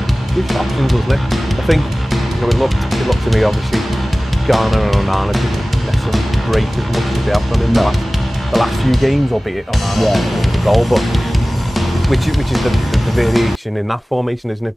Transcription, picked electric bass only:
0.09 0.22 C2 medium
0.30 0.42 C2 loud
0.50 0.63 C2 medium
0.71 0.83 C2 medium
0.90 1.02 C2 medium
1.11 1.23 C2 medium
1.31 1.43 C2 loud
1.51 1.63 C2 medium
1.71 1.84 C2 loud
1.91 2.03 C2 medium
2.11 2.24 C2 medium
2.32 2.44 G1 medium
2.52 2.64 C2 medium
2.72 2.84 C2 medium
2.91 3.04 C2 medium
3.13 3.25 C2 medium
3.33 3.45 C2 medium
3.52 3.64 C2 medium
3.72 3.85 C2 medium
3.92 4.04 C2 medium
4.13 4.25 C2 medium
4.34 4.45 C2 medium
4.53 4.65 C2 medium
4.74 4.86 C2 medium
4.93 5.05 C2 medium
5.13 5.25 C2 medium
5.33 5.45 C2 medium
5.53 5.65 G1 medium
5.73 5.85 C2 medium
5.94 6.06 C2 medium
6.13 6.26 C2 loud
6.34 6.46 C2 medium
6.54 6.66 C2 medium
6.75 6.87 C2 medium
6.95 7.07 C2 medium
7.15 7.27 C2 medium
7.35 7.47 C2 loud
7.55 7.67 C2 medium
7.75 7.87 C2 loud
7.94 8.06 C2 medium
8.14 8.27 C2 medium
8.35 8.47 C2 medium
8.55 8.67 C2 medium
8.74 8.86 G#1 medium
9.74 9.88 A#1 medium
9.95 10.09 A#1 loud
10.14 10.29 A#1 loud
10.34 10.49 A#1 medium
10.55 10.69 A#1 medium
10.75 10.89 A#1 medium
10.95 11.09 A#1 loud
11.15 11.29 D#2 medium
11.35 11.49 F1 medium
11.56 11.69 F1 loud
11.76 11.89 F1 medium
11.95 12.09 F1 medium
12.14 12.29 F1 loud
12.35 12.49 F1 medium
12.55 12.69 F1 loud
12.74 12.88 D2 loud
12.94 13.08 C2 loud
13.13 13.28 C2 loud
13.34 13.48 C2 medium

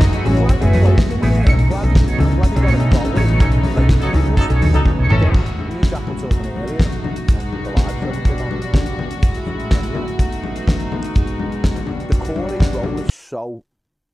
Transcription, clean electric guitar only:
0.12 0.23 A3 medium
0.12 0.24 E4 medium
0.12 0.25 G#4 medium
0.24 muted clean electric guitar stroke soft
0.49 muted clean electric guitar stroke soft
0.61 0.72 A3 medium
0.61 0.73 E4 medium
0.61 0.74 G#4 medium
0.73 0.88 A3 medium
0.73 0.86 E4 medium
0.73 0.85 G#4 medium
0.98 muted clean electric guitar stroke soft
1.11 muted clean electric guitar stroke soft
1.21 1.35 A3 medium
1.21 1.34 E4 medium
1.21 1.33 G#4 medium
1.34 1.50 A3 medium
1.34 1.46 E4 medium
1.34 1.47 G#4 medium
1.47 1.65 D#4 medium
1.47 1.58 A4 medium
1.47 1.56 C#5 medium
1.58 muted clean electric guitar stroke medium
1.71 muted clean electric guitar stroke soft
1.83 1.94 D#4 medium
1.83 1.95 A4 medium
1.83 1.96 D#5 medium
1.95 muted clean electric guitar stroke soft
2.07 2.19 D#4 medium
2.07 2.19 A4 medium
2.07 2.20 C#5 medium
2.20 muted clean electric guitar stroke soft
2.31 muted clean electric guitar stroke soft
2.42 muted clean electric guitar stroke soft
2.54 2.65 D#4 medium
2.54 2.66 A4 medium
2.54 2.67 C#5 medium
2.66 2.81 D#4 medium
2.66 2.78 A4 medium
2.66 2.77 C#5 medium
2.78 muted clean electric guitar stroke soft
2.90 muted clean electric guitar stroke soft
3.04 muted clean electric guitar stroke soft
3.16 3.28 D#4 medium
3.16 3.28 A4 medium
3.16 3.27 C#5 medium
3.28 3.38 D#4 medium
3.28 3.39 A4 medium
3.28 3.40 C#5 medium
3.39 3.58 D#4 medium
3.39 3.52 A4 medium
3.39 3.51 C#5 medium
3.52 muted clean electric guitar stroke soft
3.63 muted clean electric guitar stroke soft
3.76 3.87 D#4 medium
3.76 3.87 A4 medium
3.76 3.89 D#5 medium
3.88 muted clean electric guitar stroke soft
4.00 4.11 D#4 medium
4.00 4.12 A4 medium
4.00 4.12 C#5 medium
4.12 muted clean electric guitar stroke soft
4.26 muted clean electric guitar stroke soft
4.38 muted clean electric guitar stroke soft
4.50 4.61 D#4 medium
4.50 4.62 A4 medium
4.50 4.63 C#5 medium
4.62 4.76 D#4 medium
4.62 4.75 A4 medium
4.62 4.74 C#5 medium
4.86 muted clean electric guitar stroke soft
4.98 5.09 D#4 medium
4.98 5.10 A4 medium
4.98 5.11 C#5 medium
5.10 5.24 D#4 medium
5.10 5.23 A4 medium
5.10 5.22 C#5 medium
5.23 muted clean electric guitar stroke medium

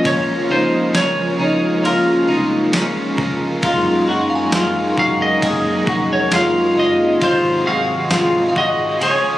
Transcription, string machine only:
0.00 3.60 F3 medium
0.00 9.38 G#3 medium
0.00 7.18 A#3 medium
0.00 7.18 C#4 medium
0.00 3.60 F4 medium
3.64 8.97 F#3 medium
3.64 8.97 D#4 medium
7.21 8.99 C3 medium
7.21 8.99 D#3 medium
9.01 9.38 F5 loud

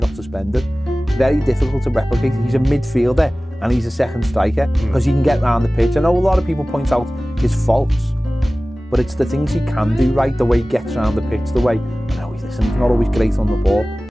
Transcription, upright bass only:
0.02 1.03 D2 loud
1.07 2.09 G1 loud
2.13 3.14 A1 loud
3.18 4.19 E2 medium
4.22 5.24 D2 loud
5.27 6.29 A1 loud
6.33 7.34 D2 loud
7.37 8.39 A1 loud
8.42 9.43 D2 loud
9.47 10.48 A1 loud
10.52 11.53 D2 loud
11.56 12.57 A1 medium
12.61 13.62 G1 loud
13.66 14.09 D2 loud

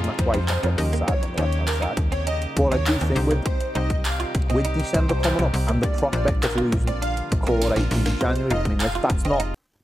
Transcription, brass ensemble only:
0.00 0.76 C3 medium
0.00 0.76 F3 medium
0.00 0.76 G#3 medium
0.00 0.76 D#4 medium
0.00 0.76 F4 medium
0.78 3.13 C#3 medium
0.78 3.13 G3 medium
0.78 3.13 A#3 medium
0.78 5.79 D#4 medium
0.78 3.13 G4 medium
3.16 5.81 C3 medium
3.16 5.80 D#3 medium
3.16 8.17 G3 medium
3.16 5.81 G4 medium
5.83 8.18 D3 medium
5.83 8.18 F3 medium
5.83 8.18 A#3 medium
5.83 9.54 F4 medium
8.21 9.54 C3 medium
8.21 9.54 F3 medium
8.21 9.54 G#3 medium
8.21 9.54 D#4 medium

